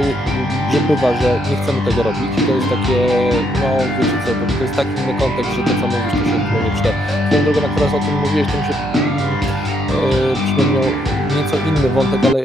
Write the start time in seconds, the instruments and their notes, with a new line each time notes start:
Already playing: analog synth lead F5 C7
0.03 picked electric bass G1, distorted electric guitar G2 D3 G3, kick, closed hi-hat
0.26 picked electric bass G1, distorted electric guitar G2 D3 G3, analog synth lead G5 D7, kick, closed hi-hat
0.50 picked electric bass G1, distorted electric guitar D3 G3, closed hi-hat
0.73 picked electric bass G1, distorted electric guitar G2 D3 G3, snare, closed hi-hat
0.97 picked electric bass D2, distorted electric guitar G2 D3 G3, closed hi-hat
1.20 picked electric bass G1, distorted electric guitar G2 D3 G3, kick, snare, closed hi-hat
1.44 picked electric bass G1, distorted electric guitar D3 G3, closed hi-hat
1.67 picked electric bass G1, distorted electric guitar G2 D3 G3, closed hi-hat
1.90 picked electric bass G1, distorted electric guitar G2 D3 G3, kick, closed hi-hat
2.14 picked electric bass A#1, distorted electric guitar D3 G3, closed hi-hat
2.37 picked electric bass G1, distorted electric guitar G2 D3 G3, snare, closed hi-hat
2.62 picked electric bass G1, distorted electric guitar G2 D3 G3, analog synth lead C6 G7, closed hi-hat
2.84 picked electric bass G1, distorted electric guitar G2 D3 G3, analog synth lead A#5 F7, kick, closed hi-hat
3.08 picked electric bass G1, distorted electric guitar D3 G3, analog synth lead G5 D7, closed hi-hat
3.31 picked electric bass G1, distorted electric guitar G2 D3 G3, analog synth lead A#5 F7, kick, snare, closed hi-hat
3.55 picked electric bass G1, distorted electric guitar G2 D3 G3, analog synth lead G5 D7, kick, closed hi-hat
3.79 picked electric bass G1, distorted electric guitar D3 G3, analog synth lead F5 C7, snare, closed hi-hat
4.02 picked electric bass G1, distorted electric guitar G2 D3 G3, analog synth lead D5 A6, snare, closed hi-hat
4.26 picked electric bass D2, distorted electric guitar G2 D3 G3, closed hi-hat
4.49 picked electric bass G1, distorted electric guitar G2 D3 G3, kick, snare, closed hi-hat
4.73 picked electric bass G1, distorted electric guitar D3 G3, closed hi-hat
4.96 picked electric bass G1, distorted electric guitar G2 D3 G3, closed hi-hat
5.19 picked electric bass G1, distorted electric guitar G2 D3 G3, kick, closed hi-hat
5.43 picked electric bass A#1, distorted electric guitar D3 G3, analog synth lead G5 D7, snare, closed hi-hat
5.66 picked electric bass G1, distorted electric guitar G2 D3 G3, snare, closed hi-hat
5.90 picked electric bass G1, distorted electric guitar G2 D3 G3, closed hi-hat
6.06 analog synth lead F5 C7
6.13 picked electric bass G1, distorted electric guitar G2 D3 G3, kick, snare
6.26 snare
6.37 picked electric bass G1, distorted electric guitar D3 G3, analog synth lead F5 C7, high tom
6.49 mid tom
6.60 picked electric bass G1, distorted electric guitar G2 D3 G3, analog synth lead F5 C7, mid tom
6.72 floor tom
6.83 picked electric bass G1, distorted electric guitar G2 D3 G3, analog synth lead D5 A6, kick, closed hi-hat
7.07 picked electric bass G1, distorted electric guitar D3 G3, analog synth lead D5 A6, closed hi-hat
7.30 picked electric bass G1, distorted electric guitar G2 D3 G3, snare, closed hi-hat
7.54 picked electric bass D2, distorted electric guitar G2 D3 G3, snare, closed hi-hat
7.77 picked electric bass G1, distorted electric guitar G2 D3 G3, kick, closed hi-hat
8.01 picked electric bass G1, distorted electric guitar D3 G3, snare, closed hi-hat
8.24 picked electric bass G1, distorted electric guitar G2 D3 G3, closed hi-hat
8.47 picked electric bass G1, distorted electric guitar G2 D3 G3, kick, closed hi-hat
8.70 picked electric bass A#1, distorted electric guitar D3 G3, closed hi-hat
8.94 picked electric bass G1, distorted electric guitar G2 D3 G3, analog synth lead F5 C7, snare, closed hi-hat
9.17 picked electric bass G1, distorted electric guitar G2 D3 G3, closed hi-hat
9.41 picked electric bass G1, distorted electric guitar G2 D3 G3, kick, closed hi-hat
9.64 picked electric bass G1, distorted electric guitar D3 G3, analog synth lead A#5 F7, closed hi-hat
9.88 picked electric bass G1, distorted electric guitar G2 D3 G3, analog synth lead D6 A7, kick, closed hi-hat
10.11 picked electric bass G1, distorted electric guitar G2 D3 G3, analog synth lead D6 A7, kick, closed hi-hat
10.34 picked electric bass G1, distorted electric guitar D3 G3, snare, closed hi-hat
10.58 picked electric bass G1, distorted electric guitar G2 D3 G3, snare, closed hi-hat
10.82 picked electric bass D2, distorted electric guitar G2 D3 G3, snare, closed hi-hat
11.05 picked electric bass G1, distorted electric guitar G2 D3 G3, kick, snare, closed hi-hat
11.29 picked electric bass G1, distorted electric guitar D3 G3, analog synth lead D6 A7, snare, closed hi-hat
11.53 picked electric bass G1, distorted electric guitar G2 D3 G3, closed hi-hat
11.76 picked electric bass G1, distorted electric guitar G2 D3 G3, kick, closed hi-hat
12.00 picked electric bass A#1, distorted electric guitar D3 G3, analog synth lead D6 A7, closed hi-hat
12.23 picked electric bass G1, distorted electric guitar G2 D3 G3, analog synth lead C6 G7, snare, closed hi-hat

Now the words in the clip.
jest, że bywa, że nie chcemy tego robić i to mhm. jest takie, no wiecie co, to, to jest tak inny kontekst, że to, co mówisz, to się tu nie przydaje. Swoją drogą, jak teraz o tym mówiłeś, to mi się mm, e, przypomniał nieco inny wątek, ale